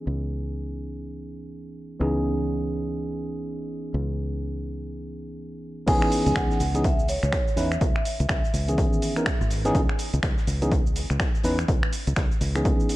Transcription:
Already playing: E3 B3 C#4 D#4 G#4
0.07 C#2
2.00 C#2 E3 B3 C#4 D#4 G#4
3.94 C#2
5.87 C#2 E3 B3 C#4 D#4 G#4 G#5, kick, closed hi-hat, crash, shaker
6.02 finger snap
6.12 closed hi-hat, open hi-hat, shaker
6.26 C#2, closed hi-hat, shaker
6.36 F#5, finger snap, kick, snare, closed hi-hat, shaker
6.51 snare, shaker
6.60 C#2, closed hi-hat, open hi-hat, shaker
6.74 E3 B3 C#4 D#4 G#4, closed hi-hat, shaker
6.84 E5, kick, closed hi-hat, shaker
6.99 shaker
7.08 C#5, closed hi-hat, open hi-hat, shaker
7.23 C#2, finger snap, closed hi-hat, shaker
7.33 finger snap, kick, snare, closed hi-hat, shaker
7.48 closed hi-hat, shaker
7.57 E2 E3 B3 C#4 D#4 B4 E5, snare, closed hi-hat, open hi-hat, shaker
7.72 finger snap, closed hi-hat, shaker
7.81 C#2, kick, closed hi-hat, shaker
7.96 finger snap
8.05 closed hi-hat, open hi-hat, shaker
8.20 C#2, closed hi-hat, shaker
8.29 C#2, finger snap, kick, snare, closed hi-hat, shaker
8.45 closed hi-hat, shaker
8.54 C#2, closed hi-hat, open hi-hat, shaker
8.68 D#3 E3 B3 C#4 G#4, closed hi-hat, shaker
8.78 kick, closed hi-hat, shaker
8.93 shaker
9.02 closed hi-hat, open hi-hat, shaker
9.16 E3 B3 C#4 D#4 A#4, finger snap, closed hi-hat, shaker
9.26 finger snap, kick, snare, closed hi-hat, shaker
9.41 G#1, closed hi-hat, shaker
9.50 snare, closed hi-hat, open hi-hat, shaker
9.65 E3 B3 C#4 D#4 G#4, snare, closed hi-hat, shaker
9.75 C#2, kick, closed hi-hat, shaker
9.89 finger snap
9.99 closed hi-hat, open hi-hat, shaker
10.14 C#2, closed hi-hat, shaker
10.23 C#2, finger snap, kick, snare, closed hi-hat, shaker
10.37 snare, shaker
10.47 C#2, closed hi-hat, open hi-hat, shaker
10.61 E3 B3 C#4 D#4 G#4, closed hi-hat, shaker
10.72 kick, closed hi-hat, shaker
10.87 shaker
10.96 closed hi-hat, open hi-hat, shaker
11.10 C#2, finger snap, closed hi-hat, shaker
11.20 finger snap, kick, snare, closed hi-hat, shaker
11.35 closed hi-hat, shaker
11.43 E2 E3 B3 C#4 D#4 B4, snare, closed hi-hat, open hi-hat, shaker
11.59 finger snap, closed hi-hat, shaker
11.68 C#2, kick, closed hi-hat, shaker
11.83 finger snap
11.93 closed hi-hat, open hi-hat, shaker
12.07 C#2, closed hi-hat, shaker
12.16 C#2, finger snap, kick, snare, closed hi-hat, shaker
12.31 closed hi-hat, shaker
12.41 C#2, closed hi-hat, open hi-hat, shaker
12.55 E3 B3 C#4 D#4 G#4, finger snap, closed hi-hat, shaker
12.65 kick, closed hi-hat, shaker
12.80 shaker
12.89 closed hi-hat, open hi-hat, shaker

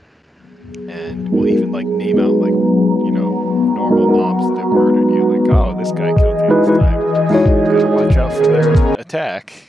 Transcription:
0.36 F#3 B3 G#4 A#5, shaker
0.56 shaker
0.70 shaker
0.88 shaker
1.02 shaker
1.32 G#3 B3 D#4 F#4 A#4, shaker
1.50 G#3 B3 D#4 F#4 A#4
1.67 shaker
1.98 shaker
2.14 G#3 B3 D#4 F#4, shaker
2.18 B4
2.31 shaker
2.63 shaker
2.81 shaker
2.95 F#4, shaker
3.14 shaker
3.28 shaker
3.46 shaker
3.60 shaker
3.78 shaker
3.90 G#3 B3 D#4 F#4 A#4, shaker
4.08 G#3 B3 D#4 F#4 A#4, shaker
4.24 shaker
4.43 shaker
4.57 shaker
4.72 G#3 B3 D#4 F#4, shaker
4.76 B4
4.89 shaker
5.07 shaker
5.21 shaker
5.39 shaker
5.52 E3 G#4 D#5, kick, shaker
5.71 shaker
5.85 shaker
6.04 shaker
6.17 kick, shaker
6.36 shaker
6.48 G#3 D#4 E4 F#4 B4, shaker
6.67 G#3 D#4 E4 F#4 B4, shaker
6.81 kick, shaker
7.01 shaker
7.15 shaker
7.30 G#3 D#4 E4 F#4, shaker
7.34 C#5
7.46 kick, shaker
7.65 shaker
7.79 shaker
7.98 shaker
8.10 D#3 B3 C#4 A#4, kick, shaker
8.30 shaker
8.44 shaker
8.63 shaker
8.75 kick, shaker

